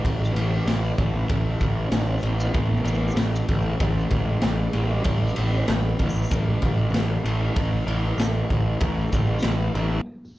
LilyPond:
<<
  \new Staff \with { instrumentName = "Picked electric bass" } { \clef bass \time 4/4 \key c \major \tempo 4 = 96 a,,8 a,,8 a,,8 a,,8 a,,8 a,,8 a,,8 a,,8 | a,,8 a,,8 a,,8 a,,8 a,,8 a,,8 a,,8 a,,8 | a,,8 a,,8 a,,8 a,,8 a,,8 a,,8 a,,8 a,,8 | a,,8 a,,8 a,,8 a,,8 a,,8 a,,8 a,,8 a,,8 | }
  \new DrumStaff \with { instrumentName = "Drums" } \drummode { \time 4/4 <bd cymr>8 cymr8 <cymr sn>8 <bd cymr>8 <bd cymr>8 <bd cymr>8 <cymr sn>8 cymr8 | <bd cymr>8 cymr8 <cymr sn>8 <bd cymr>8 <bd cymr>8 <bd cymr>8 <cymr sn>8 cymr8 | <bd cymr>8 cymr8 <cymr sn>8 <bd cymr>8 <bd cymr>8 <bd cymr>8 <cymr sn>8 cymr8 | <bd cymr>8 cymr8 <cymr sn>8 <bd cymr>8 <bd cymr>8 <bd cymr>8 <cymr sn>8 cymr8 | }
>>